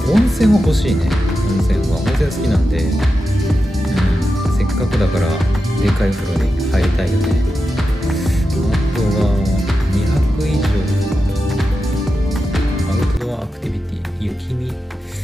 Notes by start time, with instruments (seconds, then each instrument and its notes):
Already playing: tine electric piano B3 C4 D4 E4, string machine E4 D5 B5
0.06 fingered electric bass C3, closed hi-hat, tambourine
0.16 kick, clap, closed hi-hat, tambourine
0.30 tambourine
0.40 fingered electric bass D2, tine electric piano F3 C4 D4 E4, string machine F3 E5 C6, open hi-hat, tambourine
0.53 tambourine
0.63 fingered electric bass D2, tine electric piano F3 C4 D4 E4, kick, closed hi-hat, tambourine
0.78 tambourine
0.88 open hi-hat, tambourine
1.01 fingered electric bass D2, tine electric piano F3 C4 D4 E4, kick, closed hi-hat, tambourine
1.11 kick, clap, closed hi-hat, tambourine
1.26 tambourine
1.35 fingered electric bass A1, open hi-hat, tambourine
1.49 closed hi-hat, tambourine
1.59 kick, closed hi-hat, tambourine
1.73 closed hi-hat, tambourine
1.83 fingered electric bass A1, open hi-hat, tambourine
1.97 closed hi-hat, tambourine
2.07 kick, clap, closed hi-hat, tambourine
2.20 fingered electric bass F2, tambourine
2.31 tine electric piano F3 C4 D4 E4, muted fingered electric bass stroke, open hi-hat, tambourine
2.44 fingered electric bass D2, tambourine
2.54 fingered electric bass C2, tine electric piano G3 A3 D4 D#4, string machine G4 D5 A5, kick, closed hi-hat, tambourine
2.69 tambourine
2.79 open hi-hat, tambourine
2.91 fingered electric bass C2, tine electric piano G3 A3 D4 D#4, closed hi-hat, tambourine
3.02 kick, clap, closed hi-hat, tambourine
3.16 tambourine
3.26 fingered electric bass G2, open hi-hat, tambourine
3.39 closed hi-hat, tambourine
3.49 kick, closed hi-hat, tambourine
3.64 closed hi-hat, tambourine
3.74 fingered electric bass C2, open hi-hat, tambourine
3.87 fingered electric bass C3, closed hi-hat, tambourine
3.97 kick, clap, closed hi-hat, tambourine
4.11 tambourine
4.21 fingered electric bass A#1, tine electric piano G3 A#3 C4 D4, string machine C6, open hi-hat, tambourine
4.35 tambourine
4.44 fingered electric bass A#1, tine electric piano G3 A#3 C4 D4, kick, closed hi-hat, tambourine
4.59 closed hi-hat, tambourine
4.69 open hi-hat, tambourine
4.82 fingered electric bass A#1, tine electric piano G3 A#3 C4 D4, kick, closed hi-hat, tambourine
4.92 kick, clap, closed hi-hat, tambourine
5.06 tambourine
5.17 fingered electric bass F2, open hi-hat, tambourine
5.30 closed hi-hat, tambourine
5.40 kick, clap, closed hi-hat, tambourine
5.53 closed hi-hat, tambourine
5.64 fingered electric bass A#2, open hi-hat, tambourine
5.77 fingered electric bass A#1, tine electric piano G3 A#3 C4 D4, closed hi-hat, tambourine
5.88 kick, clap, closed hi-hat, tambourine
6.01 tine electric piano G3 A#3 C4 D4, closed hi-hat, tambourine
6.12 open hi-hat, tambourine
6.25 tambourine
6.36 fingered electric bass C2, tine electric piano B3 C4 D4 E4, string machine E4 B5, kick, closed hi-hat, tambourine
6.49 tambourine
6.60 open hi-hat, tambourine
6.72 fingered electric bass C2, tine electric piano B3 C4 D4 E4, closed hi-hat, tambourine
6.83 kick, clap, closed hi-hat, tambourine
6.96 tambourine
7.07 fingered electric bass G2, open hi-hat, tambourine
7.21 closed hi-hat, tambourine
7.30 kick, closed hi-hat, tambourine
7.45 closed hi-hat, tambourine
7.55 fingered electric bass C2, open hi-hat, tambourine
7.68 fingered electric bass C3, closed hi-hat, tambourine
7.78 kick, clap, closed hi-hat, tambourine
7.92 tambourine
8.01 fingered electric bass D2, tine electric piano F3 C4 D4 E4, string machine F3 E5 C6, open hi-hat, tambourine
8.16 tambourine
8.26 fingered electric bass D2, tine electric piano F3 C4 D4 E4, kick, closed hi-hat, tambourine
8.40 tambourine
8.50 open hi-hat, tambourine
8.63 fingered electric bass D2, tine electric piano F3 C4 D4 E4, kick, closed hi-hat, tambourine
8.73 kick, clap, closed hi-hat, tambourine
8.87 tambourine
8.98 fingered electric bass A1, open hi-hat, tambourine
9.11 closed hi-hat, tambourine
9.21 kick, closed hi-hat, tambourine
9.34 closed hi-hat, tambourine
9.45 fingered electric bass A1, open hi-hat, tambourine
9.58 closed hi-hat, tambourine
9.69 kick, clap, closed hi-hat, tambourine
9.82 fingered electric bass F2, tambourine
9.92 tine electric piano F3 C4 D4 E4, muted fingered electric bass stroke, open hi-hat, tambourine
10.06 fingered electric bass D2, tambourine
10.16 fingered electric bass C2, tine electric piano G3 A3 D4 D#4, string machine G4 D5 A5, kick, closed hi-hat, tambourine
10.30 tambourine
10.40 open hi-hat, tambourine
10.53 fingered electric bass C2, tine electric piano G3 A3 D4 D#4, closed hi-hat, tambourine
10.64 kick, clap, closed hi-hat, tambourine
10.77 tambourine
10.88 fingered electric bass G2, open hi-hat, tambourine
11.01 closed hi-hat, tambourine
11.12 kick, closed hi-hat, tambourine
11.25 closed hi-hat, tambourine
11.35 fingered electric bass C2, open hi-hat, tambourine
11.49 fingered electric bass C3, closed hi-hat, tambourine
11.59 kick, clap, closed hi-hat, tambourine
11.73 tambourine
11.83 fingered electric bass A#1, tine electric piano G3 A#3 C4 D4, string machine G4 D5 C6, open hi-hat, tambourine
11.96 tambourine
12.07 fingered electric bass A#1, tine electric piano G3 A#3 C4 D4, kick, closed hi-hat, tambourine
12.19 tambourine
12.31 open hi-hat, tambourine
12.44 fingered electric bass A#1, tine electric piano G3 A#3 C4 D4, kick, closed hi-hat, tambourine
12.54 kick, clap, closed hi-hat, tambourine
12.69 tambourine
12.79 fingered electric bass F2, open hi-hat, tambourine
12.92 closed hi-hat, tambourine
13.02 fingered electric bass G1, kick, clap, closed hi-hat, tambourine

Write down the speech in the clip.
温泉は欲しいね。温泉は。温泉好きなんで。うん。せっかくだからでかい風呂に入りたいよね。あとは 2泊以上か。トドアアクティビティ雪見